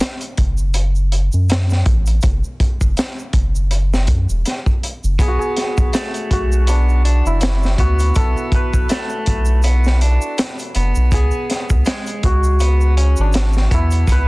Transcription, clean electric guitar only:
0, 0, Header, 1, 2, 480
1, 0, Start_track
1, 0, Tempo, 740741
1, 1445, Time_signature, 4, 2, 24, 8
1, 9248, End_track
2, 0, Start_track
2, 0, Title_t, "Clean electric guitar"
2, 0, Program_c, 0, 27
2, 3367, Note_on_c, 0, 59, 71
2, 3825, Note_off_c, 0, 59, 0
2, 3847, Note_on_c, 0, 57, 91
2, 4305, Note_off_c, 0, 57, 0
2, 4327, Note_on_c, 0, 59, 72
2, 4555, Note_off_c, 0, 59, 0
2, 4568, Note_on_c, 0, 62, 70
2, 4796, Note_off_c, 0, 62, 0
2, 5048, Note_on_c, 0, 59, 69
2, 5276, Note_off_c, 0, 59, 0
2, 5288, Note_on_c, 0, 59, 72
2, 5746, Note_off_c, 0, 59, 0
2, 5765, Note_on_c, 0, 57, 84
2, 6224, Note_off_c, 0, 57, 0
2, 6246, Note_on_c, 0, 59, 74
2, 6475, Note_off_c, 0, 59, 0
2, 6491, Note_on_c, 0, 62, 72
2, 6717, Note_off_c, 0, 62, 0
2, 6971, Note_on_c, 0, 59, 69
2, 7198, Note_off_c, 0, 59, 0
2, 7209, Note_on_c, 0, 59, 72
2, 7666, Note_off_c, 0, 59, 0
2, 7684, Note_on_c, 0, 56, 84
2, 8144, Note_off_c, 0, 56, 0
2, 8167, Note_on_c, 0, 59, 74
2, 8395, Note_off_c, 0, 59, 0
2, 8405, Note_on_c, 0, 61, 68
2, 8634, Note_off_c, 0, 61, 0
2, 8884, Note_on_c, 0, 59, 69
2, 9114, Note_off_c, 0, 59, 0
2, 9123, Note_on_c, 0, 59, 77
2, 9248, Note_off_c, 0, 59, 0
2, 9248, End_track
0, 0, End_of_file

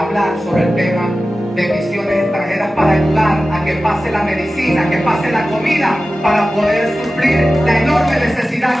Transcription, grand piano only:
0, 0, Header, 1, 2, 480
1, 0, Start_track
1, 0, Key_signature, -3, "major"
1, 0, Tempo, 1132075
1, 1186, Time_signature, 4, 2, 24, 8
1, 3543, End_track
2, 0, Start_track
2, 0, Title_t, "Grand piano"
2, 0, Program_c, 0, 0
2, 0, Control_c, 0, 64, 127
2, 0, Note_on_c, 0, 41, 42
2, 0, Note_on_c, 0, 48, 39
2, 0, Note_on_c, 0, 56, 38
2, 0, Note_on_c, 0, 63, 38
2, 0, Note_on_c, 0, 67, 38
2, 0, Note_on_c, 0, 70, 49
2, 214, Note_off_c, 0, 41, 0
2, 216, Note_off_c, 0, 56, 0
2, 218, Note_off_c, 0, 48, 0
2, 219, Note_on_c, 0, 46, 47
2, 221, Note_on_c, 0, 53, 40
2, 222, Note_on_c, 0, 50, 37
2, 223, Note_on_c, 0, 56, 36
2, 223, Note_on_c, 0, 72, 50
2, 227, Note_off_c, 0, 63, 0
2, 230, Control_c, 0, 64, 0
2, 232, Note_off_c, 0, 67, 0
2, 237, Note_off_c, 0, 70, 0
2, 312, Control_c, 0, 64, 127
2, 722, Note_on_c, 0, 75, 57
2, 869, Note_off_c, 0, 75, 0
2, 881, Note_on_c, 0, 74, 69
2, 1135, Note_off_c, 0, 74, 0
2, 1174, Note_on_c, 0, 39, 54
2, 1181, Note_on_c, 0, 51, 47
2, 1183, Note_off_c, 0, 46, 0
2, 1184, Note_off_c, 0, 50, 0
2, 1184, Note_off_c, 0, 53, 0
2, 1185, Note_off_c, 0, 56, 0
2, 1185, Note_off_c, 0, 72, 0
2, 1186, Note_on_c, 0, 55, 46
2, 1191, Note_on_c, 0, 65, 49
2, 1192, Control_c, 0, 64, 0
2, 1196, Note_on_c, 0, 75, 52
2, 1275, Control_c, 0, 64, 127
2, 1973, Note_off_c, 0, 51, 0
2, 1980, Note_on_c, 0, 51, 35
2, 1985, Note_on_c, 0, 53, 37
2, 1987, Note_on_c, 0, 63, 37
2, 1991, Note_on_c, 0, 72, 41
2, 2652, Note_on_c, 0, 77, 70
2, 2795, Note_off_c, 0, 77, 0
2, 2802, Note_off_c, 0, 75, 0
2, 2809, Note_on_c, 0, 75, 76
2, 2963, Note_off_c, 0, 75, 0
2, 3078, Note_off_c, 0, 39, 0
2, 3084, Note_on_c, 0, 39, 55
2, 3089, Note_off_c, 0, 51, 0
2, 3096, Note_on_c, 0, 51, 49
2, 3101, Note_off_c, 0, 55, 0
2, 3106, Note_off_c, 0, 53, 0
2, 3106, Note_off_c, 0, 63, 0
2, 3107, Note_on_c, 0, 55, 48
2, 3109, Note_off_c, 0, 65, 0
2, 3109, Note_off_c, 0, 72, 0
2, 3119, Note_on_c, 0, 65, 48
2, 3131, Note_on_c, 0, 74, 56
2, 3543, Note_off_c, 0, 39, 0
2, 3543, Note_off_c, 0, 51, 0
2, 3543, Note_off_c, 0, 55, 0
2, 3543, Note_off_c, 0, 65, 0
2, 3543, Note_off_c, 0, 74, 0
2, 3543, End_track
0, 0, End_of_file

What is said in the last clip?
hablar sobre el tema de misiones extranjeras para ayudar a que pase la medicina, que pase la comida, para poder suplir la enorme necesidad